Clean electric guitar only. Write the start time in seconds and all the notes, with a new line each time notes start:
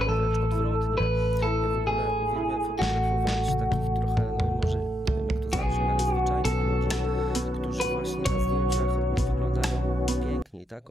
0.01 B4
0.09 A4
0.97 B4
1.42 A4
1.87 G#4
2.79 F#4
5.53 G#4
6.15 F#4
6.45 A4
7.80 B4
8.25 C#5